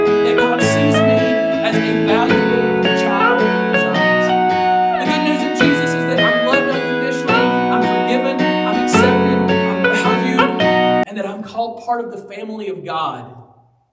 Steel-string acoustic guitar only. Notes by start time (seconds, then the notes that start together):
0.05 E3 G#3 B3 E4
0.60 A2 E3 A3 C#4 E4
1.17 E3 A3 C#4 E4
1.52 A3 C#4 E4
1.72 E3 A3 C#4 E4
2.08 A3 C#4 E4
2.28 F#2 C#3 F#3 A3 C#4 F#4
2.83 F#3 A3 C#4 F#4
3.38 F#3 A3 C#4 F#4
3.94 B2 F#3 B3 D#4 F#4
4.49 F#3 B3 D#4 F#4
5.05 F#3 B3 D#4 F#4
5.39 B3 D#4 F#4
5.60 E2 B2 E3 B3 E4 G#4
6.16 E3 B3 E4 G#4
6.51 E3 B3 E4 G#4
6.71 E3 B3 E4 G#4
7.27 B2 F#3 B3 D#4 F#4
7.82 F#3 B3 D#4 F#4
8.39 F#3 B3 D#4 F#4
8.72 B3 D#4 F#4
8.92 F#2 C#3 F#3 A3 C#4 F#4
9.48 F#3 A3 C#4 F#4
10.03 F#3 A3 C#4 F#4
10.60 B2 F#3 B3 D#4 F#4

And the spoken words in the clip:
that God sees me as a valuable child in His eyes. The good news of Jesus is that I'm loved unconditionally, I'm forgiven, I'm accepted, I'm valued, and that I'm called part of the family of God